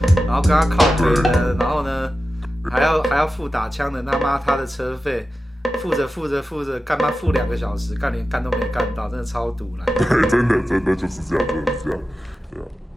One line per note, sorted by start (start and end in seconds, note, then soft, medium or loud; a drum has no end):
0.00 0.43 A#1 medium
0.00 cross-stick medium
0.08 kick loud
0.08 closed hi-hat medium
0.17 cross-stick medium
0.44 0.79 A#1 loud
0.44 closed hi-hat medium
0.62 closed hi-hat soft
0.80 1.33 G#1 medium
0.80 snare loud
0.80 closed hi-hat medium
0.98 closed hi-hat soft
1.16 closed hi-hat medium
1.25 cross-stick medium
1.34 1.50 A#1 loud
1.34 cross-stick medium
1.34 closed hi-hat soft
1.52 7.25 A#1 medium
1.61 cross-stick medium
2.77 cross-stick medium
2.82 cross-stick soft
3.05 cross-stick medium
4.12 cross-stick medium
4.21 cross-stick medium
4.48 cross-stick medium
5.65 cross-stick medium
5.74 cross-stick soft
5.92 cross-stick medium
7.00 cross-stick medium
7.09 cross-stick medium
7.27 12.34 A#1 medium
7.36 cross-stick medium
8.53 cross-stick medium
8.62 cross-stick soft
8.80 cross-stick medium
9.88 cross-stick medium
9.96 cross-stick medium
10.23 cross-stick medium
11.40 cross-stick medium
11.49 cross-stick medium
11.67 cross-stick medium